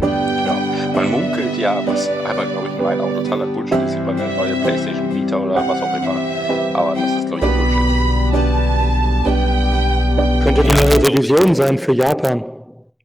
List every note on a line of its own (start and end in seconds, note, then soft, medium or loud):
0.02 1.37 G2 soft
0.02 1.37 D3 soft
0.02 3.69 D3 medium
0.02 0.49 G3 medium
0.02 7.38 G3 medium
0.02 0.90 B3 medium
0.02 3.69 B3 medium
0.02 0.47 B3 medium
0.02 0.91 D4 medium
0.02 0.48 D4 medium
0.02 0.90 G4 medium
0.02 11.05 G4 medium
0.02 0.46 B4 medium
0.02 0.91 D5 medium
0.02 0.92 G5 medium
0.47 0.93 G3 soft
0.47 0.94 B3 soft
0.47 0.94 D4 soft
0.47 0.95 B4 medium
0.94 1.41 G3 medium
0.94 1.82 B3 medium
0.94 1.41 B3 medium
0.94 1.82 D4 medium
0.94 1.41 D4 medium
0.94 1.83 G4 soft
0.94 1.39 B4 medium
0.94 1.83 E5 medium
0.98 1.89 E5 medium
1.40 1.88 B3 soft
1.40 1.87 D4 soft
1.40 1.87 B4 soft
1.87 2.33 G3 soft
1.87 2.75 B3 medium
1.87 2.35 B3 medium
1.87 2.75 D4 medium
1.87 2.34 D4 medium
1.87 2.75 G4 medium
1.87 2.33 B4 medium
1.87 2.75 D5 medium
1.87 2.81 D5 medium
2.34 3.26 B3 soft
2.34 3.28 D4 soft
2.34 3.24 B4 soft
2.79 3.67 B3 medium
2.79 3.68 D4 medium
2.79 3.68 G4 medium
2.79 3.68 B4 medium
2.79 3.46 D5 medium
3.26 3.73 B3 soft
3.26 3.73 D4 soft
3.26 3.72 B4 soft
3.71 5.06 G2 medium
3.71 4.18 C3 medium
3.71 7.37 E3 medium
3.71 4.18 E3 medium
3.71 4.17 G3 medium
3.71 7.37 C4 medium
3.71 4.60 C4 medium
3.71 4.17 C4 medium
3.71 4.60 E4 medium
3.71 4.17 E4 medium
3.71 4.60 G4 medium
3.71 4.16 C5 medium
3.71 4.60 E5 loud
4.17 4.63 C3 soft
4.17 4.63 E3 soft
4.17 4.63 G3 soft
4.17 4.64 C4 medium
4.17 4.64 E4 soft
4.17 4.64 C5 medium
4.17 5.07 E5 medium
4.64 5.10 C3 medium
4.64 5.11 E3 medium
4.64 5.11 G3 medium
4.64 5.52 C4 medium
4.64 5.11 C4 medium
4.64 5.52 E4 medium
4.64 5.11 E4 medium
4.64 5.52 G4 medium
4.64 5.53 C5 medium
4.64 5.09 C5 medium
5.11 5.55 G3 soft
5.11 5.57 C4 soft
5.11 5.58 E4 soft
5.11 5.57 C5 soft
5.55 6.03 G3 soft
5.55 6.44 C4 medium
5.55 6.03 C4 medium
5.55 6.44 E4 medium
5.55 6.02 E4 medium
5.55 6.44 G4 medium
5.55 6.44 F#5 medium
5.55 6.00 F#5 medium
5.60 6.01 C5 medium
6.02 6.98 G3 soft
6.02 6.96 C4 soft
6.02 6.95 E4 soft
6.02 6.94 C5 soft
6.02 6.95 E5 medium
6.49 7.37 C4 medium
6.49 7.37 E4 medium
6.49 7.37 G4 medium
6.49 7.37 B4 medium
6.95 7.41 G3 soft
6.95 7.42 C4 soft
6.95 7.42 E4 soft
6.95 7.41 C5 soft
6.95 7.16 G5 medium
7.41 9.22 B1 loud
7.41 8.76 B2 medium
7.41 11.05 D3 medium
7.41 11.05 G3 medium
7.41 7.48 A#3 medium
7.41 11.05 B3 medium
7.41 7.88 B3 medium
7.41 8.29 D4 medium
7.41 7.88 D4 medium
7.41 8.30 G4 medium
7.41 7.87 G4 medium
7.41 7.86 B4 medium
7.41 8.30 D5 medium
7.41 8.30 B5 loud
7.48 8.32 B3 medium
7.87 8.32 B3 soft
7.87 8.33 D4 soft
7.87 8.34 G4 soft
7.87 8.34 B4 medium
8.33 9.21 B3 medium
8.33 8.80 B3 medium
8.33 9.21 D4 medium
8.33 8.80 D4 medium
8.33 9.21 G4 medium
8.33 8.80 G4 medium
8.33 8.78 B4 medium
8.33 9.22 D5 medium
8.33 9.26 A5 medium
8.79 9.25 D4 soft
8.79 9.26 G4 soft
8.79 9.26 B4 soft
9.25 11.05 B1 medium
9.25 9.72 B3 medium
9.25 10.14 B3 medium
9.25 10.14 D4 medium
9.25 9.72 D4 medium
9.25 10.14 G4 medium
9.25 9.72 G4 medium
9.25 9.70 B4 medium
9.25 10.14 D5 medium
9.25 10.17 G5 loud
9.72 10.66 D4 soft
9.72 10.64 G4 soft
9.72 10.62 B4 soft
10.17 11.05 B3 medium
10.17 11.05 D4 medium
10.17 11.05 G4 medium
10.17 11.05 D5 medium
10.17 10.61 G5 medium
10.62 11.05 G4 soft
10.62 11.05 B4 soft
10.62 11.05 E5 medium
10.66 11.05 D4 soft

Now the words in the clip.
Ja, man munkelt ja, was aber, glaube ich, in meinen Augen totaler Bullshit ist, über eine neue PlayStation Vita oder was auch immer. Aber das ist, glaube ich, Bullshit. Könnte eine neue Revision sein für Japan.